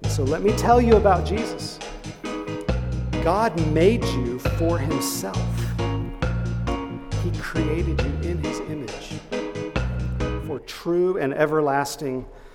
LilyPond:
<<
  \new Staff \with { instrumentName = "Clean electric guitar" } { \time 4/4 \key gis \dorian \tempo 4 = 68 r8 <dis' gis' b'>16 r8. <dis' gis' b'>16 r8. <dis' gis' b'>16 <dis' gis' b'>16 r8 <dis' gis' b'>16 r16 | r8 <cis' eis' ais'>16 r8. <cis' eis' ais'>16 r8. <cis' eis' ais'>16 r8. <cis' eis' ais'>16 r16 | r8 <dis' gis' b'>16 r8. <dis' gis' b'>16 r8. <dis' gis' b'>16 <dis' gis' b'>16 r8 <dis' gis' b'>16 r16 | }
  \new Staff \with { instrumentName = "Tonewheel organ" } { \clef bass \time 4/4 \key gis \dorian << { r8 <gis b dis'>8 r8 <gis b dis'>8 r8 <gis b dis'>8 r8 <gis b dis'>8 | r8 <ais cis' eis'>8 r8 <ais cis' eis'>8 r8 <ais cis' eis'>8 r8 <ais cis' eis'>8 | r8 <gis b dis'>8 r8 <gis b dis'>8 r8 <gis b dis'>8 r8 <gis b dis'>8 | } \\ { r16 <gis, dis>16 r16 <gis, dis>16 r16 <gis, dis>16 r16 <gis, dis>16 r16 <gis, dis>16 r16 <gis, dis>16 r16 <gis, dis>16 r16 <gis, dis>16 | r16 <ais, eis>16 r16 <ais, eis>16 r16 <ais, eis>16 r16 <ais, eis>16 r16 <ais, eis>16 r16 <ais, eis>16 r16 <ais, eis>16 r16 <ais, eis>16 | r16 <gis, dis>16 r16 <gis, dis>16 r16 <gis, dis>16 r16 <gis, dis>16 r16 <gis, dis>16 r16 <gis, dis>16 r16 <gis, dis>16 r16 <gis, dis>16 | } >> }
  \new Staff \with { instrumentName = "Fingered electric bass" } { \clef bass \time 4/4 \key gis \dorian gis,,16 r16 b,,16 cis,16 dis,8 r4. b,,8. r16 | ais,,8 ais,,16 r16 gis,,8 r8 ais,,8 gis,,16 r16 ais,,8 r8 | gis,,16 r16 b,,16 cis,16 dis,8 r4. b,,8. r16 | }
  \new DrumStaff \with { instrumentName = "Drums" } \drummode { \time 4/4 hh16 hh16 hh8 <hh bd ss>16 hh16 hh8 hh16 hh16 hh16 hh16 <hh bd ss>16 hh16 <hh bd>16 hh16 | hh16 hh16 hh16 hh16 <hh bd ss>16 hh16 hh16 hh16 hh16 hh16 hh8 <hh bd ss>16 hh16 <hh bd>8 | hh16 hh16 hh16 hh16 <hh bd ss>16 hh16 hh8 hh16 hh16 hh16 hh16 <hh bd ss>16 hh16 <hh bd>8 | }
>>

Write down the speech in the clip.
And so let me tell you about Jesus. God made you for himself. He created you in his image for true and everlasting